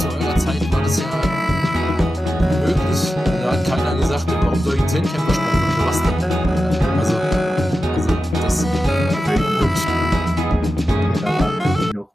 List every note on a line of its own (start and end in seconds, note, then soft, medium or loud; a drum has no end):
0.00 0.31 E2 loud
0.00 0.10 E3 medium
0.00 0.17 D#5 medium
0.10 muted clean electric guitar stroke soft
0.10 closed hi-hat medium
0.20 0.35 E3 medium
0.20 0.36 E3 medium
0.20 0.50 G#3 medium
0.20 0.50 B3 medium
0.20 0.36 B3 medium
0.20 0.51 D#4 medium
0.20 0.36 D#4 medium
0.20 0.51 F#4 loud
0.20 0.35 G#4 medium
0.20 0.45 F#5 medium
0.20 closed hi-hat medium
0.35 0.72 D#2 medium
0.35 muted clean electric guitar stroke soft
0.35 kick medium
0.35 high conga medium
0.46 0.55 D#3 medium
0.46 0.70 G#5 medium
0.46 muted clean electric guitar stroke soft
0.46 open hi-hat medium
0.60 0.67 E3 medium
0.60 muted clean electric guitar stroke soft
0.60 snare medium
0.60 closed hi-hat medium
0.71 0.95 F#2 loud
0.71 0.89 D#3 medium
0.71 1.01 A3 medium
0.71 0.89 A3 medium
0.71 1.01 C#4 medium
0.71 0.89 C#4 loud
0.71 1.01 D#4 medium
0.71 1.01 G#4 medium
0.71 0.89 G#4 medium
0.71 kick medium
0.71 closed hi-hat medium
0.71 low conga medium
0.86 0.93 C#3 medium
0.97 1.12 D#3 medium
0.97 2.02 E4 loud
0.97 muted clean electric guitar stroke soft
0.97 snare medium
0.97 closed hi-hat medium
1.11 1.22 D#3 medium
1.11 1.22 A3 soft
1.11 1.22 C#4 soft
1.11 1.22 G#4 medium
1.11 closed hi-hat medium
1.21 1.38 C#3 medium
1.21 1.46 F#3 loud
1.21 1.51 A3 medium
1.21 1.52 C#4 medium
1.21 1.51 D#4 medium
1.21 1.52 A4 medium
1.21 muted clean electric guitar stroke soft
1.21 kick medium
1.21 closed hi-hat medium
1.21 high conga medium
1.49 1.61 F#2 medium
1.49 1.57 D#3 medium
1.49 kick medium
1.49 closed hi-hat medium
1.49 high conga medium
1.49 low conga medium
1.62 1.77 E3 medium
1.62 muted clean electric guitar stroke soft
1.62 snare medium
1.62 low conga medium
1.73 2.35 E2 loud
1.73 1.88 E3 medium
1.73 2.03 G#3 medium
1.73 2.03 B3 medium
1.73 1.88 B3 medium
1.73 2.03 D#4 medium
1.73 1.88 D#4 medium
1.73 2.03 F#4 loud
1.73 1.87 G#4 medium
1.73 closed hi-hat medium
1.89 1.95 D#3 medium
1.89 muted clean electric guitar stroke soft
1.99 2.14 E3 medium
1.99 2.13 B3 medium
1.99 2.14 B3 medium
1.99 2.13 D#4 medium
1.99 2.13 G#4 medium
1.99 kick medium
1.99 closed hi-hat medium
1.99 high conga medium
2.15 2.40 F#3 medium
2.15 muted clean electric guitar stroke soft
2.15 closed hi-hat soft
2.24 2.39 E3 medium
2.24 2.54 G#3 medium
2.24 2.54 B3 medium
2.24 2.39 B3 medium
2.24 2.54 D#4 medium
2.24 2.54 F#4 medium
2.24 2.39 G#4 medium
2.24 muted clean electric guitar stroke medium
2.24 snare soft
2.24 closed hi-hat medium
2.40 2.77 E2 medium
2.40 2.75 F#3 medium
2.40 muted clean electric guitar stroke soft
2.40 kick medium
2.40 high conga medium
2.51 2.59 D#3 medium
2.51 muted clean electric guitar stroke soft
2.51 snare soft
2.51 closed hi-hat medium
2.51 high conga medium
2.65 2.71 E3 medium
2.65 muted clean electric guitar stroke soft
2.65 snare medium
2.65 closed hi-hat medium
2.73 2.99 F#2 loud
2.73 2.92 D#3 medium
2.73 3.03 A3 medium
2.73 3.04 C#4 medium
2.73 3.04 D#4 medium
2.73 3.04 G#4 medium
2.73 kick medium
2.73 closed hi-hat medium
2.73 low conga medium
2.77 4.25 F#3 loud
2.77 2.93 A3 medium
2.77 2.93 C#4 medium
2.77 2.93 G#4 medium
2.89 2.97 C#3 medium
2.89 high conga medium
3.02 3.16 D#3 medium
3.02 muted clean electric guitar stroke soft
3.02 snare medium
3.02 closed hi-hat medium
3.16 3.25 D#3 medium
3.16 3.27 A3 soft
3.16 3.27 C#4 soft
3.16 3.27 G#4 soft
3.16 snare soft
3.25 3.40 C#3 medium
3.25 3.49 F#3 medium
3.25 3.55 A3 medium
3.25 3.55 C#4 medium
3.25 3.55 D#4 medium
3.25 3.55 B4 medium
3.25 muted clean electric guitar stroke soft
3.25 kick medium
3.25 closed hi-hat medium
3.25 high conga medium
3.51 3.64 F#2 medium
3.51 3.59 D#3 medium
3.51 open hi-hat medium
3.51 high conga medium
3.51 low conga medium
3.66 3.80 E3 medium
3.66 muted clean electric guitar stroke soft
3.66 snare medium
3.66 closed hi-hat soft
3.66 low conga medium
3.76 4.38 E2 medium
3.76 3.91 D#3 medium
3.76 4.06 G#3 medium
3.76 4.06 B3 medium
3.76 3.91 B3 medium
3.76 4.06 D#4 medium
3.76 4.06 F#4 medium
3.76 3.90 G#4 loud
3.76 muted clean electric guitar stroke medium
3.76 closed hi-hat medium
3.91 3.98 D#3 medium
3.91 muted clean electric guitar stroke soft
4.02 4.16 D#3 medium
4.02 4.17 E3 medium
4.02 4.16 D#4 medium
4.02 4.16 G#4 medium
4.02 muted clean electric guitar stroke medium
4.02 kick medium
4.02 closed hi-hat soft
4.02 high conga medium
4.17 muted clean electric guitar stroke soft
4.17 snare soft
4.17 closed hi-hat medium
4.27 4.42 D#3 medium
4.27 4.42 E3 medium
4.27 4.56 G#3 loud
4.27 4.57 B3 medium
4.27 4.42 B3 medium
4.27 4.42 D#4 medium
4.27 4.57 D#4 medium
4.27 4.42 G#4 medium
4.27 4.57 G#4 loud
4.27 closed hi-hat medium
4.42 4.79 D#2 medium
4.42 muted clean electric guitar stroke soft
4.42 kick medium
4.42 high conga medium
4.53 4.61 D#3 medium
4.53 muted clean electric guitar stroke soft
4.53 open hi-hat medium
4.53 high conga medium
4.67 4.73 E3 medium
4.67 muted clean electric guitar stroke soft
4.67 snare medium
4.67 closed hi-hat medium
4.77 5.02 F#2 loud
4.77 4.94 D#3 medium
4.77 5.07 A3 medium
4.77 4.95 A3 medium
4.77 5.07 C#4 medium
4.77 5.07 D#4 medium
4.77 5.07 G#4 medium
4.77 4.95 G#4 medium
4.77 muted clean electric guitar stroke loud
4.77 kick medium
4.77 closed hi-hat medium
4.77 low conga medium
4.92 4.98 C#3 medium
5.03 5.17 D#3 medium
5.03 6.11 E4 loud
5.03 muted clean electric guitar stroke soft
5.03 snare medium
5.03 closed hi-hat medium
5.17 5.28 D#3 medium
5.17 5.28 A3 soft
5.17 5.29 C#4 soft
5.17 5.29 G#4 medium
5.17 closed hi-hat medium
5.28 5.42 C#3 medium
5.28 5.52 F#3 medium
5.28 5.58 A3 medium
5.28 5.59 C#4 medium
5.28 5.59 D#4 medium
5.28 5.59 G#4 medium
5.28 muted clean electric guitar stroke soft
5.28 kick medium
5.28 closed hi-hat medium
5.28 high conga medium
5.53 5.67 F#2 medium
5.53 5.61 D#3 medium
5.53 kick medium
5.53 closed hi-hat medium
5.53 high conga medium
5.53 low conga medium
5.67 5.82 E3 medium
5.67 muted clean electric guitar stroke soft
5.67 muted fingered electric bass stroke soft
5.67 snare medium
5.67 low conga medium
5.79 6.41 E2 loud
5.79 5.94 E3 medium
5.79 6.09 G#3 medium
5.79 6.09 B3 medium
5.79 6.09 D#4 medium
5.79 5.93 D#4 medium
5.79 6.09 F#4 loud
5.79 5.92 G#4 medium
5.79 muted clean electric guitar stroke medium
5.79 closed hi-hat medium
5.93 6.00 D#3 medium
5.93 muted clean electric guitar stroke soft
6.04 6.19 E3 medium
6.04 6.18 B3 medium
6.04 6.18 D#4 medium
6.04 6.18 G#4 medium
6.04 kick medium
6.04 closed hi-hat medium
6.04 high conga loud
6.10 6.21 B3 medium
6.19 6.45 F#3 medium
6.19 muted clean electric guitar stroke soft
6.19 closed hi-hat medium
6.19 high conga medium
6.30 6.44 E3 medium
6.30 6.45 E3 medium
6.30 6.60 G#3 medium
6.30 6.44 B3 medium
6.30 6.60 B3 medium
6.30 6.44 D#4 medium
6.30 6.60 D#4 medium
6.30 6.43 G#4 medium
6.30 6.60 G#4 medium
6.30 closed hi-hat medium
6.44 6.82 D#2 medium
6.44 6.81 F#3 medium
6.44 muted clean electric guitar stroke soft
6.44 kick medium
6.44 high conga medium
6.55 6.63 D#3 medium
6.55 muted clean electric guitar stroke soft
6.55 closed hi-hat medium
6.55 high conga medium
6.70 6.76 E3 medium
6.70 muted clean electric guitar stroke soft
6.70 snare medium
6.70 closed hi-hat soft
6.80 7.05 F#2 loud
6.80 6.97 D#3 medium
6.80 8.31 F#3 loud
6.80 7.10 A3 medium
6.80 6.97 A3 medium
6.80 6.98 C#4 medium
6.80 7.11 C#4 medium
6.80 7.11 D#4 medium
6.80 6.98 G#4 medium
6.80 7.11 G#4 medium
6.80 kick medium
6.80 closed hi-hat medium
6.80 low conga medium
6.95 7.01 C#3 medium
6.95 high conga medium
7.07 7.21 D#3 medium
7.07 muted clean electric guitar stroke soft
7.07 snare medium
7.07 closed hi-hat soft
7.20 7.31 D#3 medium
7.20 7.31 A3 soft
7.20 7.31 C#4 soft
7.20 7.31 G#4 soft
7.20 snare soft
7.31 7.45 D#3 medium
7.31 7.55 F#3 medium
7.31 7.62 A3 medium
7.31 7.62 C#4 medium
7.31 7.62 D#4 medium
7.31 7.62 G#4 medium
7.31 muted clean electric guitar stroke soft
7.31 kick medium
7.31 closed hi-hat medium
7.31 high conga medium
7.57 7.71 F#2 medium
7.57 7.65 D#3 medium
7.57 snare soft
7.57 open hi-hat medium
7.57 high conga medium
7.57 low conga medium
7.71 7.85 E3 medium
7.71 muted clean electric guitar stroke soft
7.71 muted fingered electric bass stroke soft
7.71 snare medium
7.71 closed hi-hat soft
7.71 low conga medium
7.82 8.44 E2 loud
7.82 7.97 D#3 medium
7.82 8.12 G#3 medium
7.82 7.96 B3 medium
7.82 8.13 B3 medium
7.82 7.96 D#4 medium
7.82 8.13 D#4 medium
7.82 8.13 F#4 medium
7.82 7.96 G#4 medium
7.82 closed hi-hat medium
7.97 8.03 D#3 medium
7.97 muted clean electric guitar stroke soft
8.08 8.22 D#3 medium
8.08 8.22 E3 medium
8.08 8.22 B3 medium
8.08 8.21 D#4 medium
8.08 8.21 G#4 medium
8.08 kick medium
8.08 closed hi-hat medium
8.08 high conga medium
8.22 muted clean electric guitar stroke medium
8.22 snare soft
8.22 closed hi-hat medium
8.33 8.48 D#3 medium
8.33 8.47 E3 medium
8.33 8.63 G#3 loud
8.33 8.48 B3 medium
8.33 8.64 B3 medium
8.33 8.47 D#4 medium
8.33 8.64 D#4 medium
8.33 8.64 F#4 loud
8.33 8.47 G#4 loud
8.33 snare soft
8.33 closed hi-hat medium
8.48 8.85 D#2 medium
8.48 muted clean electric guitar stroke soft
8.48 kick medium
8.48 high conga medium
8.59 8.67 D#3 medium
8.59 8.85 B3 medium
8.59 muted clean electric guitar stroke soft
8.59 open hi-hat medium
8.59 high conga medium
8.73 8.79 D#3 medium
8.73 muted clean electric guitar stroke soft
8.73 snare medium
8.73 closed hi-hat soft
8.84 9.08 F#2 loud
8.84 9.01 D#3 medium
8.84 9.14 A3 medium
8.84 9.01 A3 medium
8.84 9.14 C#4 medium
8.84 9.02 C#4 medium
8.84 9.15 C#4 loud
8.84 9.14 D#4 medium
8.84 9.14 G#4 medium
8.84 9.02 G#4 medium
8.84 kick medium
8.84 closed hi-hat medium
8.84 low conga medium
8.99 9.05 C#3 medium
8.99 high conga medium
9.10 9.24 D#3 medium
9.10 9.25 E4 medium
9.10 muted clean electric guitar stroke soft
9.10 snare medium
9.10 closed hi-hat medium
9.24 9.35 D#3 medium
9.24 9.34 A3 soft
9.24 9.35 C#4 soft
9.24 9.40 F#4 medium
9.24 9.35 G#4 medium
9.24 closed hi-hat medium
9.35 9.50 C#3 medium
9.35 9.59 F#3 loud
9.35 9.65 A3 medium
9.35 9.65 C#4 medium
9.35 9.65 D#4 medium
9.35 9.65 G#4 medium
9.35 9.65 A4 loud
9.35 muted clean electric guitar stroke soft
9.35 kick medium
9.35 closed hi-hat medium
9.35 high conga medium
9.61 9.74 F#2 medium
9.61 9.69 D#3 medium
9.61 10.61 E4 loud
9.61 kick medium
9.61 closed hi-hat medium
9.61 high conga medium
9.61 low conga medium
9.75 9.90 E3 medium
9.75 muted clean electric guitar stroke soft
9.75 muted fingered electric bass stroke soft
9.75 snare medium
9.75 low conga medium
9.86 10.48 E2 loud
9.86 10.01 D#3 medium
9.86 10.16 G#3 medium
9.86 10.00 B3 medium
9.86 10.16 B3 medium
9.86 10.00 D#4 medium
9.86 10.16 D#4 medium
9.86 10.16 F#4 medium
9.86 muted clean electric guitar stroke medium
9.86 closed hi-hat medium
10.01 10.08 D#3 medium
10.01 muted clean electric guitar stroke soft
10.12 10.26 D#3 medium
10.12 10.27 E3 medium
10.12 10.26 B3 medium
10.12 10.26 D#4 medium
10.12 10.25 G#4 medium
10.12 kick medium
10.12 closed hi-hat medium
10.12 high conga medium
10.26 muted clean electric guitar stroke soft
10.26 closed hi-hat medium
10.26 high conga medium
10.37 10.52 E3 medium
10.37 10.67 G#3 medium
10.37 10.67 B3 medium
10.37 10.51 B3 medium
10.37 10.51 D#4 loud
10.37 10.67 D#4 medium
10.37 10.67 G#4 medium
10.37 10.52 G#4 loud
10.37 closed hi-hat medium
10.51 10.89 D#2 medium
10.51 muted clean electric guitar stroke soft
10.51 kick medium
10.51 high conga medium
10.62 10.71 D#3 medium
10.62 muted clean electric guitar stroke soft
10.62 snare soft
10.62 closed hi-hat medium
10.62 high conga medium
10.77 10.83 E3 medium
10.77 muted clean electric guitar stroke soft
10.77 snare medium
10.77 closed hi-hat medium
10.88 11.12 F#2 loud
10.88 11.05 D#3 medium
10.88 11.05 A3 medium
10.88 11.19 A3 medium
10.88 11.05 C#4 medium
10.88 11.19 C#4 medium
10.88 11.19 D#4 medium
10.88 11.05 G#4 loud
10.88 11.19 G#4 loud
10.88 kick medium
10.88 closed hi-hat medium
10.88 low conga medium
11.02 high conga medium
11.13 11.28 D#3 medium
11.13 muted clean electric guitar stroke soft
11.13 snare medium
11.13 closed hi-hat soft
11.26 11.39 D#3 medium
11.26 11.39 C#4 soft
11.26 11.43 F#4 loud
11.26 11.39 G#4 soft
11.30 muted clean electric guitar stroke soft
11.30 snare soft
11.39 11.53 C#3 medium
11.39 11.63 F#3 medium
11.39 11.69 A3 medium
11.39 11.69 C#4 medium
11.39 11.70 D#4 medium
11.39 11.70 G#4 medium
11.39 11.57 A4 medium
11.39 muted clean electric guitar stroke soft
11.39 kick medium
11.39 closed hi-hat medium
11.39 high conga loud
11.60 11.77 F#4 loud
11.65 11.78 F#2 medium
11.65 11.73 D#3 medium
11.65 open hi-hat medium
11.65 high conga medium
11.65 low conga medium
11.75 11.92 E3 medium
11.75 11.91 A4 medium
11.80 muted clean electric guitar stroke soft
11.80 muted fingered electric bass stroke soft
11.80 snare medium
11.80 closed hi-hat soft